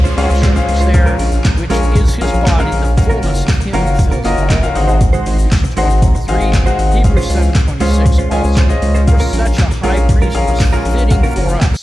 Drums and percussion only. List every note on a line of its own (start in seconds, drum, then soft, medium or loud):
0.04 shaker medium
0.18 open hi-hat medium
0.18 shaker soft
0.18 shaker medium
0.30 shaker medium
0.43 kick loud
0.43 snare medium
0.43 clap loud
0.43 closed hi-hat medium
0.43 shaker medium
0.56 shaker medium
0.68 open hi-hat medium
0.68 shaker soft
0.81 shaker medium
0.94 kick loud
0.94 closed hi-hat medium
0.94 shaker medium
1.06 shaker medium
1.19 open hi-hat medium
1.19 shaker soft
1.19 shaker medium
1.32 shaker medium
1.44 kick loud
1.44 snare loud
1.44 clap loud
1.44 closed hi-hat medium
1.44 shaker medium
1.57 shaker medium
1.70 open hi-hat medium
1.70 shaker medium
1.83 shaker medium
1.95 kick loud
1.95 closed hi-hat medium
1.95 shaker medium
2.08 shaker medium
2.21 open hi-hat medium
2.21 shaker medium
2.21 shaker soft
2.33 shaker medium
2.46 kick loud
2.46 snare loud
2.46 clap loud
2.46 closed hi-hat medium
2.46 shaker medium
2.59 shaker medium
2.72 open hi-hat medium
2.72 shaker medium
2.72 shaker soft
2.84 shaker medium
2.97 kick loud
2.97 closed hi-hat medium
2.97 shaker medium
3.10 shaker soft
3.22 open hi-hat medium
3.22 shaker soft
3.22 shaker medium
3.35 shaker medium
3.48 kick loud
3.48 snare loud
3.48 clap loud
3.48 closed hi-hat medium
3.48 shaker medium
3.61 shaker medium
3.73 open hi-hat medium
3.73 shaker medium
3.86 shaker medium
3.99 kick loud
3.99 closed hi-hat medium
3.99 shaker medium
4.11 shaker medium
4.25 open hi-hat medium
4.25 shaker medium
4.25 shaker soft
4.37 shaker medium
4.50 kick loud
4.50 snare loud
4.50 clap loud
4.50 closed hi-hat medium
4.50 shaker medium
4.63 shaker medium
4.75 open hi-hat medium
4.75 shaker soft
4.88 shaker medium
5.01 kick loud
5.01 closed hi-hat medium
5.01 shaker medium
5.13 shaker medium
5.26 open hi-hat medium
5.26 shaker medium
5.39 shaker medium
5.51 kick loud
5.51 snare loud
5.51 clap loud
5.51 closed hi-hat medium
5.51 shaker medium
5.64 shaker medium
5.77 open hi-hat medium
5.77 shaker medium
5.77 shaker soft
5.90 shaker medium
6.02 kick loud
6.02 closed hi-hat medium
6.02 shaker medium
6.15 shaker medium
6.28 open hi-hat medium
6.28 shaker medium
6.28 shaker soft
6.41 shaker medium
6.53 kick loud
6.53 snare loud
6.53 clap loud
6.53 closed hi-hat medium
6.53 shaker medium
6.66 shaker medium
6.79 open hi-hat medium
6.79 shaker medium
6.79 shaker soft
6.91 shaker medium
7.04 kick loud
7.04 closed hi-hat medium
7.04 shaker medium
7.17 shaker medium
7.29 open hi-hat medium
7.29 shaker soft
7.29 shaker medium
7.42 shaker medium
7.55 kick loud
7.55 snare loud
7.55 clap loud
7.55 closed hi-hat medium
7.55 shaker medium
7.67 shaker medium
7.80 open hi-hat medium
7.80 shaker medium
7.93 shaker medium
8.06 kick loud
8.06 closed hi-hat medium
8.06 shaker medium
8.18 shaker medium
8.31 open hi-hat medium
8.31 shaker medium
8.31 shaker soft
8.44 shaker medium
8.57 kick loud
8.57 snare medium
8.57 clap loud
8.57 closed hi-hat medium
8.57 shaker medium
8.70 shaker medium
8.82 open hi-hat medium
8.82 shaker soft
8.95 shaker medium
9.08 kick loud
9.08 closed hi-hat medium
9.08 shaker medium
9.20 shaker soft
9.20 shaker medium
9.33 open hi-hat medium
9.33 shaker soft
9.33 shaker medium
9.45 shaker medium
9.58 kick loud
9.58 snare loud
9.58 clap loud
9.58 closed hi-hat medium
9.58 shaker medium
9.71 shaker medium
9.84 open hi-hat medium
9.84 shaker medium
9.97 shaker medium
10.09 kick loud
10.09 closed hi-hat medium
10.09 shaker medium
10.21 shaker medium
10.35 open hi-hat medium
10.35 shaker medium
10.35 shaker soft
10.47 shaker medium
10.60 kick loud
10.60 snare loud
10.60 clap loud
10.60 closed hi-hat medium
10.60 shaker medium
10.73 shaker medium
10.85 open hi-hat medium
10.85 shaker soft
10.98 shaker medium
11.10 kick loud
11.10 closed hi-hat medium
11.10 shaker medium
11.23 shaker medium
11.23 shaker soft
11.36 open hi-hat medium
11.36 shaker soft
11.36 shaker medium
11.49 shaker medium
11.61 kick loud
11.61 snare loud
11.61 clap loud
11.61 closed hi-hat medium
11.61 shaker medium